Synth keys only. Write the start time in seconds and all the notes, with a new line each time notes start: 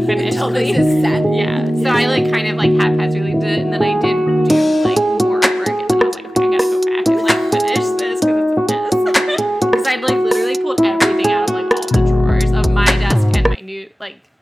Already playing: B2 G#3 F#4
0.76 D#3 A#3
0.81 F#4
2.62 D#3 A#3
2.67 F#4
4.26 D#3 A#3 F#4
11.91 B2 G#3
11.96 F#4